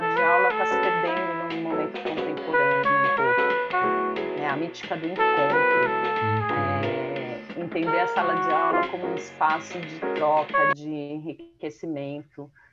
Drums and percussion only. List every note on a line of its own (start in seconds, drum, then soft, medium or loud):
0.17 hi-hat pedal medium
0.17 ride medium
0.50 ride medium
0.83 hi-hat pedal medium
0.83 ride medium
1.04 snare soft
1.17 ride medium
1.50 snare soft
1.50 hi-hat pedal medium
1.50 ride medium
1.70 kick soft
1.94 snare medium
2.05 snare medium
2.16 snare medium
2.16 hi-hat pedal soft
2.37 kick medium
2.37 crash medium
2.71 ride soft
2.83 hi-hat pedal medium
2.83 ride medium
3.04 snare soft
3.04 ride soft
3.17 ride medium
3.37 snare medium
3.50 hi-hat pedal medium
3.50 ride medium
3.70 kick medium
3.70 ride medium
4.16 hi-hat pedal medium
4.16 ride medium
4.37 ride soft
4.49 ride medium
4.83 hi-hat pedal medium
4.83 ride medium
5.03 ride soft
5.16 ride medium
5.37 snare soft
5.37 ride medium
5.50 hi-hat pedal medium
5.50 ride medium
5.70 kick soft
5.70 ride soft
5.82 ride medium
6.03 snare medium
6.16 hi-hat pedal soft
6.16 ride medium
6.37 ride soft
6.49 ride medium
6.83 hi-hat pedal medium
6.83 ride medium
7.16 ride medium
7.49 hi-hat pedal medium
7.49 high tom soft
7.61 high tom medium
7.72 high tom medium
7.82 kick medium
7.82 crash medium
8.16 hi-hat pedal medium
8.16 ride medium
8.37 ride soft
8.50 ride medium
8.83 hi-hat pedal medium
8.83 ride medium
9.17 ride medium
9.50 hi-hat pedal medium
9.50 ride medium
9.70 snare soft
9.70 ride soft
9.83 ride medium
10.16 hi-hat pedal medium
10.16 ride medium
10.37 snare soft
10.37 ride soft
10.49 ride medium
10.69 snare soft